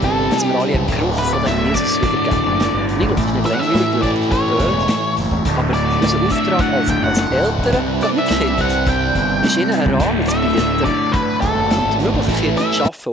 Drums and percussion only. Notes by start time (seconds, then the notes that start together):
0.02 kick, closed hi-hat
0.31 snare, closed hi-hat
0.60 closed hi-hat
0.74 kick
0.88 kick, closed hi-hat
1.17 closed hi-hat
1.46 snare, closed hi-hat
1.74 kick, closed hi-hat
2.02 kick, closed hi-hat
2.31 kick, closed hi-hat
2.60 snare, closed hi-hat
2.89 closed hi-hat
3.03 kick
3.17 kick, closed hi-hat
3.46 closed hi-hat
3.61 snare
3.75 snare, closed hi-hat
4.03 kick, closed hi-hat
4.32 kick, closed hi-hat
4.59 kick, closed hi-hat
4.88 snare, closed hi-hat
5.17 closed hi-hat
5.31 kick
5.45 kick, closed hi-hat
5.74 closed hi-hat
5.89 snare
6.02 snare, closed hi-hat
6.30 kick, closed hi-hat
6.59 kick, closed hi-hat
6.87 kick, closed hi-hat
7.16 snare, closed hi-hat
7.45 closed hi-hat
7.59 kick
7.72 kick, closed hi-hat
8.01 closed hi-hat
8.30 snare, closed hi-hat
8.58 kick, closed hi-hat
8.86 kick, closed hi-hat
9.15 kick, closed hi-hat
9.43 snare, closed hi-hat
9.72 closed hi-hat
9.86 kick
10.00 kick, closed hi-hat
10.29 closed hi-hat
10.57 snare, closed hi-hat
10.86 kick, closed hi-hat
11.14 kick, closed hi-hat
11.42 kick, closed hi-hat
11.70 snare, closed hi-hat
12.00 closed hi-hat
12.14 kick
12.28 kick, closed hi-hat
12.57 closed hi-hat
12.72 snare
12.85 snare, closed hi-hat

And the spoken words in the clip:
dass wir alle einen Geruch von dem Jesus wiedergeben. Und ich glaube, das ist nicht langweilig, ich glaube, das ist nicht öd. Aber unser Auftrag als, als Eltern, gerade mit Kind, ist ihnen einen Rahmen zu bieten und Möglichkeiten zu schaffen,